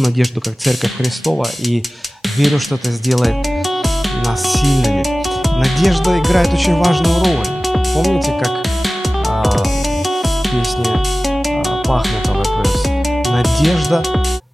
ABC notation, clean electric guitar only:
X:1
M:4/4
L:1/16
Q:1/4=150
K:F#m
V:1 name="Clean electric guitar"
z16 | z16 | C2 D2 F2 E2 F4 F4 | C2 D2 F2 E2 F3 =G A2 B2 |
C2 D2 F2 E2 F4 F4 | C2 D2 F2 E2 F3 =G A2 B2 | C2 D2 F2 E2 F4 F4 | C2 D2 F2 E2 F3 =G A2 B2 |
C2 D2 F2 E2 F4 F4 |]